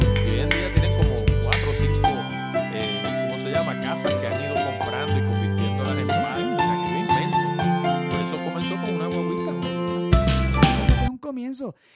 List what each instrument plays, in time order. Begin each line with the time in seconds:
Already playing: steel-string acoustic guitar G3
0.00 fingered electric bass G1, steel-string acoustic guitar G2 A4, upright piano B4, kick, shaker
0.16 finger snap, shaker
0.25 steel-string acoustic guitar D4, shaker
0.41 shaker
0.51 steel-string acoustic guitar G3, finger snap, shaker
0.66 shaker
0.77 fingered electric bass G1, steel-string acoustic guitar A4, kick
0.92 shaker
1.02 steel-string acoustic guitar G2, kick, shaker
1.17 shaker
1.28 fingered electric bass G1, steel-string acoustic guitar D4, kick, shaker
1.42 shaker
1.52 steel-string acoustic guitar G3, finger snap, shaker
1.67 shaker
1.78 fingered electric bass G1, steel-string acoustic guitar B3, shaker
1.94 shaker
2.04 steel-string acoustic guitar C3, upright piano G5
2.29 steel-string acoustic guitar E4
2.54 steel-string acoustic guitar G3, upright piano E5
2.80 steel-string acoustic guitar G4
3.04 steel-string acoustic guitar C3, upright piano E5
3.29 steel-string acoustic guitar E4
3.54 steel-string acoustic guitar G3, upright piano E5
3.82 steel-string acoustic guitar C4
4.04 steel-string acoustic guitar G2, upright piano D5
4.30 steel-string acoustic guitar G4, upright piano E5
4.56 steel-string acoustic guitar G3, upright piano F5
4.81 steel-string acoustic guitar A4, upright piano G5
5.08 steel-string acoustic guitar G2
5.33 steel-string acoustic guitar G4
5.58 steel-string acoustic guitar G3
5.85 steel-string acoustic guitar D4
6.09 steel-string acoustic guitar D3, upright piano F5
6.35 steel-string acoustic guitar F4
6.59 steel-string acoustic guitar F3, upright piano A5
6.86 steel-string acoustic guitar A4
7.09 steel-string acoustic guitar D3, upright piano A5
7.33 steel-string acoustic guitar F4, upright piano A5
7.59 steel-string acoustic guitar F3, upright piano G5
7.84 steel-string acoustic guitar C4, upright piano F5
8.11 steel-string acoustic guitar F3
8.35 steel-string acoustic guitar F4
8.61 steel-string acoustic guitar C4
8.85 steel-string acoustic guitar A4
9.11 steel-string acoustic guitar F3
9.37 steel-string acoustic guitar F4
9.62 steel-string acoustic guitar C4
9.88 steel-string acoustic guitar C4
10.12 fingered electric bass C2, steel-string acoustic guitar C3, upright piano E5, mandolin E5, kick, shaker
10.27 snare, shaker
10.37 steel-string acoustic guitar E4, shaker
10.52 mandolin D5, shaker
10.57 upright piano A5
10.62 steel-string acoustic guitar G3, upright piano G5, snare, shaker
10.78 shaker
10.89 fingered electric bass C2, steel-string acoustic guitar G4, mandolin C5, kick
11.04 shaker